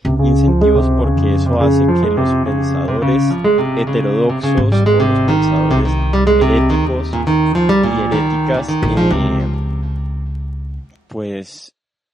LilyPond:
<<
  \new Staff \with { instrumentName = "Nylon-string guitar" } { \clef bass \time 4/4 \key des \lydian \tempo 4 = 106 c16 des8 f16 aes16 c8 des8. c16 des8 f16 aes16 c16~ | c16 des8. c16 des8 f16 aes16 c8 des8. c16 des16 | r16 g16 aes16 c8 ees8. c16 ees8 g16 aes16 c8 ees16 | r8 bes,16 ees8 f16 g16 bes,8 ees8. bes,16 ees8 f16 |
c8 r2. r8 | }
  \new Staff \with { instrumentName = "Upright bass" } { \clef bass \time 4/4 \key des \lydian des,2 f,2~ | f,4. aes,,2~ aes,,8 | aes,,2 c,2 | ees,4. des,2 bes,,8 |
des,2. r4 | }
>>